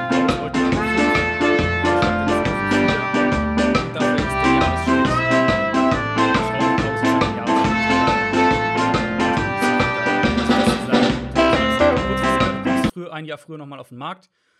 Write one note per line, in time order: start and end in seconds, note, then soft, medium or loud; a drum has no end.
0.00 0.22 B1 medium
0.00 0.50 F3 medium
0.00 0.51 C4 medium
0.00 0.50 F4 medium
0.10 0.24 C4 loud
0.10 0.25 C4 medium
0.10 0.24 F4 medium
0.10 0.25 F4 medium
0.10 0.24 A4 medium
0.10 0.25 A4 medium
0.10 0.24 C5 loud
0.10 closed hi-hat loud
0.28 0.66 C2 medium
0.28 kick loud
0.28 cross-stick loud
0.28 closed hi-hat medium
0.54 0.67 C4 medium
0.54 0.68 C4 medium
0.54 0.67 F4 medium
0.54 0.69 F4 medium
0.54 0.68 A4 medium
0.54 0.69 A4 medium
0.54 0.68 C5 loud
0.54 closed hi-hat medium
0.64 cross-stick medium
0.72 1.09 D2 loud
0.72 1.38 A3 loud
0.72 1.38 F4 medium
0.72 1.38 A4 loud
0.72 kick loud
0.72 closed hi-hat medium
0.97 1.10 D4 medium
0.97 1.12 D4 medium
0.97 1.11 F4 medium
0.97 1.12 F4 medium
0.97 1.11 A4 medium
0.97 1.12 A4 loud
0.97 1.11 D5 medium
0.97 closed hi-hat loud
1.15 1.52 E2 medium
1.15 1.20 A4 soft
1.15 1.20 D5 soft
1.15 kick loud
1.15 cross-stick loud
1.15 closed hi-hat medium
1.40 1.82 A3 medium
1.40 1.55 D4 medium
1.40 1.54 D4 medium
1.40 1.54 F4 medium
1.40 1.55 F4 medium
1.40 1.82 F4 medium
1.40 1.54 A4 medium
1.40 1.55 A4 medium
1.40 1.82 A4 loud
1.40 1.55 D5 loud
1.40 closed hi-hat medium
1.59 1.96 F2 medium
1.59 kick loud
1.59 closed hi-hat medium
1.83 2.29 F3 medium
1.83 1.97 D4 medium
1.83 1.98 D4 medium
1.83 2.29 D4 medium
1.83 1.97 F4 medium
1.83 1.98 F4 medium
1.83 2.29 F4 medium
1.83 1.98 A4 medium
1.83 1.99 A4 medium
1.83 1.98 D5 loud
1.83 closed hi-hat loud
2.02 2.39 F1 loud
2.02 kick loud
2.02 cross-stick loud
2.02 closed hi-hat medium
2.27 2.41 D4 medium
2.27 2.42 F4 medium
2.27 2.41 F4 medium
2.27 2.42 A4 medium
2.27 2.41 A4 medium
2.27 2.41 D5 medium
2.27 closed hi-hat medium
2.31 3.99 G3 medium
2.31 3.98 D4 medium
2.31 3.99 G4 loud
2.45 2.82 G1 loud
2.45 kick loud
2.45 closed hi-hat medium
2.71 2.85 B3 medium
2.71 2.84 D4 medium
2.71 2.85 D4 medium
2.71 2.84 G4 medium
2.71 2.85 G4 loud
2.71 2.84 B4 medium
2.71 2.85 D5 loud
2.71 closed hi-hat loud
2.88 3.25 B1 medium
2.88 kick loud
2.88 cross-stick loud
2.88 closed hi-hat medium
3.13 3.28 B3 medium
3.13 3.27 D4 medium
3.13 3.28 D4 medium
3.13 3.28 G4 medium
3.13 3.28 G4 loud
3.13 3.28 B4 medium
3.13 3.28 D5 loud
3.13 closed hi-hat medium
3.32 3.69 D2 loud
3.32 kick loud
3.32 closed hi-hat medium
3.57 3.71 B3 medium
3.57 3.70 D4 medium
3.57 3.72 D4 medium
3.57 3.70 G4 medium
3.57 3.72 G4 loud
3.57 3.70 B4 medium
3.57 3.71 D5 loud
3.57 closed hi-hat loud
3.75 4.12 B1 medium
3.75 kick loud
3.75 cross-stick loud
3.75 closed hi-hat medium
3.99 4.14 B3 medium
3.99 4.14 D4 medium
3.99 4.15 D4 medium
3.99 4.14 G4 medium
3.99 4.15 G4 loud
3.99 4.14 B4 medium
3.99 4.14 D5 medium
3.99 closed hi-hat medium
4.18 4.55 C2 loud
4.18 4.84 G3 medium
4.18 4.84 E4 medium
4.18 4.84 G4 loud
4.18 kick loud
4.18 closed hi-hat medium
4.43 4.57 C4 medium
4.43 4.58 C4 medium
4.43 4.57 E4 medium
4.43 4.58 E4 loud
4.43 4.57 G4 medium
4.43 4.59 G4 loud
4.43 4.57 C5 medium
4.43 closed hi-hat loud
4.61 4.99 E2 medium
4.61 4.67 G4 soft
4.61 4.67 C5 soft
4.61 kick loud
4.61 cross-stick loud
4.61 closed hi-hat medium
4.86 5.00 C4 medium
4.86 5.01 C4 medium
4.86 5.06 C4 medium
4.86 5.00 E4 medium
4.86 5.01 E4 medium
4.86 5.00 G4 medium
4.86 5.02 G4 medium
4.86 5.01 C5 loud
4.86 5.06 C5 medium
4.86 closed hi-hat medium
4.90 5.06 A4 medium
5.05 5.42 B1 loud
5.05 5.70 E4 medium
5.05 5.71 C5 medium
5.05 5.70 E5 loud
5.05 kick loud
5.05 closed hi-hat medium
5.29 5.43 C4 medium
5.29 5.44 C4 medium
5.29 5.43 E4 medium
5.29 5.45 E4 medium
5.29 5.44 G4 medium
5.29 5.45 G4 medium
5.29 5.44 C5 loud
5.29 closed hi-hat medium
5.48 5.85 G1 loud
5.48 kick loud
5.48 cross-stick loud
5.48 closed hi-hat medium
5.73 5.86 C4 medium
5.73 5.88 C4 medium
5.73 5.87 E4 medium
5.73 5.88 E4 medium
5.73 5.91 E4 medium
5.73 5.87 G4 medium
5.73 5.89 G4 medium
5.73 5.87 C5 medium
5.73 5.91 C5 medium
5.73 5.91 E5 medium
5.73 closed hi-hat medium
5.91 6.28 A1 medium
5.91 6.17 D4 medium
5.91 6.18 A4 medium
5.91 6.17 D5 loud
5.91 kick loud
5.91 closed hi-hat medium
6.15 6.29 C4 medium
6.15 6.31 C4 medium
6.15 6.34 C4 medium
6.15 6.30 E4 medium
6.15 6.31 E4 loud
6.15 6.30 A4 medium
6.15 6.31 A4 loud
6.15 6.34 A4 medium
6.15 6.30 C5 loud
6.15 6.34 C5 loud
6.15 closed hi-hat medium
6.34 6.71 B1 loud
6.34 6.61 A3 medium
6.34 6.61 E4 medium
6.34 6.40 A4 soft
6.34 6.61 A4 medium
6.34 6.40 C5 soft
6.34 kick loud
6.34 cross-stick loud
6.34 closed hi-hat medium
6.59 6.73 C4 medium
6.59 6.73 E4 medium
6.59 6.74 E4 medium
6.59 6.73 A4 medium
6.59 6.74 A4 medium
6.59 6.73 C5 loud
6.59 closed hi-hat medium
6.63 7.44 A3 medium
6.63 7.44 F4 medium
6.63 7.44 A4 medium
6.78 7.15 A1 medium
6.78 kick loud
6.78 closed hi-hat medium
7.03 7.17 C4 medium
7.03 7.16 C4 medium
7.03 7.16 E4 medium
7.03 7.17 E4 medium
7.03 7.17 A4 medium
7.03 7.18 A4 medium
7.03 7.17 C5 loud
7.03 closed hi-hat loud
7.21 7.58 G1 loud
7.21 kick loud
7.21 cross-stick loud
7.21 closed hi-hat medium
7.46 7.60 C4 medium
7.46 7.61 C4 medium
7.46 7.60 E4 medium
7.46 7.61 E4 medium
7.46 7.60 A4 medium
7.46 7.61 A4 medium
7.46 7.60 C5 loud
7.46 closed hi-hat medium
7.56 cross-stick medium
7.64 8.01 F1 loud
7.64 8.30 A3 loud
7.64 8.30 F4 medium
7.64 8.30 A4 loud
7.64 kick loud
7.64 closed hi-hat medium
7.89 8.03 C4 medium
7.89 8.04 C4 medium
7.89 8.03 F4 medium
7.89 8.04 F4 loud
7.89 8.03 A4 medium
7.89 8.04 A4 medium
7.89 8.03 C5 loud
7.89 closed hi-hat loud
8.07 8.44 G1 loud
8.07 8.12 A4 soft
8.07 8.13 C5 soft
8.07 kick loud
8.07 cross-stick loud
8.07 closed hi-hat medium
8.32 8.46 C4 medium
8.32 8.47 C4 medium
8.32 8.46 F4 medium
8.32 8.47 F4 medium
8.32 8.46 A4 medium
8.32 8.48 A4 medium
8.32 8.47 C5 loud
8.32 closed hi-hat medium
8.36 8.75 A3 medium
8.36 8.75 F4 medium
8.36 8.75 A4 loud
8.51 8.88 A1 medium
8.51 kick loud
8.51 closed hi-hat medium
8.75 8.89 C4 medium
8.75 8.90 C4 medium
8.75 9.20 D4 medium
8.75 8.90 F4 medium
8.75 8.89 F4 medium
8.75 8.89 A4 medium
8.75 8.90 A4 medium
8.75 8.89 C5 loud
8.75 closed hi-hat loud
8.79 9.21 F3 medium
8.79 9.21 F4 medium
8.94 9.31 F1 medium
8.94 kick loud
8.94 cross-stick loud
8.94 closed hi-hat medium
9.18 9.33 C4 medium
9.18 10.90 D4 medium
9.18 9.33 F4 medium
9.18 9.33 A4 loud
9.18 9.33 A4 medium
9.18 9.33 C5 loud
9.18 closed hi-hat medium
9.23 10.90 G3 medium
9.23 10.90 G4 loud
9.37 9.74 G1 loud
9.37 kick loud
9.37 closed hi-hat medium
9.61 9.76 B3 medium
9.61 9.75 B3 medium
9.61 9.76 D4 medium
9.61 9.77 D4 medium
9.61 9.76 G4 medium
9.61 9.77 G4 medium
9.61 9.76 B4 medium
9.61 closed hi-hat loud
9.80 10.17 B1 medium
9.80 9.86 G4 soft
9.80 9.85 B4 soft
9.80 kick loud
9.80 cross-stick loud
9.80 closed hi-hat medium
10.05 10.19 B3 medium
10.05 10.20 B3 medium
10.05 10.19 D4 medium
10.05 10.20 D4 medium
10.05 10.19 G4 medium
10.05 10.21 G4 medium
10.05 10.19 B4 loud
10.05 closed hi-hat medium
10.23 10.60 D2 loud
10.23 kick loud
10.23 snare medium
10.36 snare medium
10.49 10.63 B3 medium
10.49 10.62 B3 medium
10.49 10.63 D4 medium
10.49 10.63 G4 medium
10.49 10.64 G4 medium
10.49 10.63 B4 loud
10.49 snare medium
10.58 snare medium
10.67 11.04 B1 medium
10.67 kick loud
10.67 snare medium
10.92 11.06 B3 medium
10.92 11.05 B3 medium
10.92 11.06 D4 medium
10.92 11.06 G4 medium
10.92 11.07 G4 medium
10.92 11.06 B4 loud
10.92 snare medium
11.01 snare medium
11.10 11.47 C2 loud
11.10 kick loud
11.10 closed hi-hat medium
11.35 11.50 C4 medium
11.35 11.49 C4 medium
11.35 11.50 E4 medium
11.35 11.49 E4 medium
11.35 11.57 E4 loud
11.35 11.49 G4 medium
11.35 11.50 G4 medium
11.35 11.50 C5 medium
11.35 closed hi-hat loud
11.53 11.75 D2 medium
11.53 11.80 C4 medium
11.53 kick loud
11.53 cross-stick loud
11.53 closed hi-hat medium
11.79 11.94 E2 loud
11.79 11.92 C4 medium
11.79 11.93 C4 medium
11.79 11.93 D4 loud
11.79 11.92 E4 medium
11.79 11.94 E4 medium
11.79 11.93 G4 medium
11.79 11.94 G4 medium
11.79 11.93 C5 medium
11.79 closed hi-hat medium
11.92 11.99 B3 medium
11.97 12.34 C2 medium
11.97 12.66 C4 medium
11.97 kick loud
11.97 closed hi-hat medium
12.22 12.36 C4 medium
12.22 12.35 C4 loud
12.22 12.36 E4 medium
12.22 12.36 G4 medium
12.22 12.37 G4 medium
12.22 12.36 C5 loud
12.22 closed hi-hat medium
12.40 12.77 G1 loud
12.40 kick loud
12.40 cross-stick loud
12.40 closed hi-hat medium
12.65 12.79 C4 medium
12.65 12.79 C4 loud
12.65 12.79 E4 medium
12.65 12.80 G4 medium
12.65 12.80 C5 loud
12.65 open hi-hat soft
12.84 12.90 F1 loud
12.84 kick loud
12.84 closed hi-hat medium